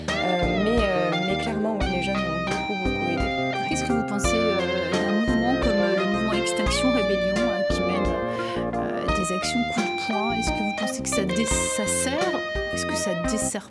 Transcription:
Already playing: fretless electric bass D#2
0.08 tonewheel organ D#3 D#4 G4 D5, synth arpeggio sound D#4, lead electric guitar F5, snare, closed hi-hat
0.42 fretless electric bass A#1, synth arpeggio sound D3, tonewheel organ D#3 G4 A#4 D#5, kick, closed hi-hat
0.62 lead electric guitar D#5
0.77 lead electric guitar D#5, kick, closed hi-hat
0.96 fretless electric bass D#3
1.12 synth arpeggio sound G4, lead electric guitar F5, closed hi-hat
1.28 fretless electric bass D#2, tonewheel organ D#3 D#4 G4 D5
1.45 tonewheel organ D#3 D#4 G4 C5, synth arpeggio sound G4, closed hi-hat
1.81 fretless electric bass C2, synth arpeggio sound G4, lead electric guitar G5, kick, closed hi-hat
2.15 lead electric guitar D#5, snare, closed hi-hat
2.47 synth arpeggio sound D#4, lead electric guitar G5, snare, closed hi-hat
2.84 fretless electric bass G2, tonewheel organ C3 C4 G4 D#5, synth arpeggio sound C4, kick, closed hi-hat
3.17 lead electric guitar F5, kick, closed hi-hat
3.38 fretless electric bass C3
3.54 synth arpeggio sound G4, lead electric guitar G5, closed hi-hat
3.71 fretless electric bass D#2, tonewheel organ C3 C4 G4 D#5
3.89 tonewheel organ C3 C4 G4 F5, synth arpeggio sound G4, closed hi-hat
4.24 fretless electric bass F2, synth arpeggio sound F4, lead electric guitar D5, kick, closed hi-hat
4.59 lead electric guitar C5, snare, closed hi-hat
4.92 synth arpeggio sound D3, tonewheel organ F3 F4 A4 C5, lead electric guitar D#5, snare, closed hi-hat
5.27 fretless electric bass C2, tonewheel organ F3 F4 A4 C5, synth arpeggio sound C4, kick, closed hi-hat
5.63 lead electric guitar D5, kick, closed hi-hat
5.80 fretless electric bass F3
5.97 synth arpeggio sound F4, lead electric guitar D#5, closed hi-hat
6.13 fretless electric bass C2, tonewheel organ F3 F4 A4 C5
6.30 tonewheel organ F3 F4 A4 C5, synth arpeggio sound F4, lead electric guitar C5, snare, closed hi-hat
6.66 fretless electric bass A#1, synth arpeggio sound G#4, lead electric guitar D5, kick, closed hi-hat
7.01 closed hi-hat
7.36 synth arpeggio sound F4, snare, closed hi-hat
7.69 fretless electric bass F2, tonewheel organ A#3 F4 G#4 D5, synth arpeggio sound D4, kick, closed hi-hat
8.00 lead electric guitar C5
8.05 kick, closed hi-hat
8.22 fretless electric bass A#2
8.39 synth arpeggio sound F4, closed hi-hat
8.55 fretless electric bass A#1, tonewheel organ A#3 F4 G#4 D5
8.73 tonewheel organ A#3 F4 G#4 D5, synth arpeggio sound F4, closed hi-hat
9.08 fretless electric bass D#2, synth arpeggio sound D#4, lead electric guitar D#5, kick, closed hi-hat
9.43 fretless electric bass D#2, lead electric guitar F5, closed hi-hat
9.78 synth arpeggio sound F4, lead electric guitar G5, snare, closed hi-hat
10.11 synth arpeggio sound G4, lead electric guitar G5, closed hi-hat
10.30 fretless electric bass A#1
10.46 synth arpeggio sound D#4, kick, closed hi-hat
10.78 lead electric guitar D#5, snare, closed hi-hat
10.82 synth arpeggio sound C4
10.99 fretless electric bass C2
11.12 lead electric guitar D5
11.17 fretless electric bass D#2, closed hi-hat
11.30 lead electric guitar C5
11.48 fretless electric bass F2, synth arpeggio sound D#4, lead electric guitar C5, kick, closed hi-hat
11.86 fretless electric bass F2, closed hi-hat
12.18 synth arpeggio sound F4, lead electric guitar D#5, snare, closed hi-hat
12.55 synth arpeggio sound G4, kick, closed hi-hat
12.73 fretless electric bass F2
12.89 synth arpeggio sound D#4, closed hi-hat
13.24 synth arpeggio sound C4, kick, closed hi-hat
13.42 fretless electric bass C2

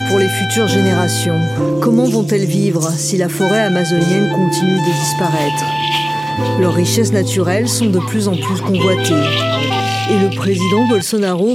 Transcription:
Already playing: tine electric piano A2 C4 G4 B4, harmonica G5
0.68 tine electric piano A2 C4 G4 B4
1.57 tine electric piano D3 E4 F4 C5
3.41 harmonica G5
3.72 harmonica G5
3.97 tine electric piano D3 E4 F4 C5
4.32 harmonica A5
4.62 harmonica G5
4.78 harmonica A5
5.21 harmonica A5
6.37 tine electric piano A2 C4 G4 B4
8.77 tine electric piano A2 C4 G4 B4, harmonica C6
8.97 harmonica G5
9.11 harmonica E5
9.28 harmonica D5
9.41 harmonica E5
9.57 harmonica C5
9.71 harmonica G4
10.61 harmonica C6
10.77 harmonica A5
10.91 harmonica G5

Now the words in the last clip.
pour les futures générations. Comment vont-elles vivre si la forêt amazonienne continue de disparaître? Leurs richesses naturelles sont de plus en plus convoitées. Et le président Bolsonaro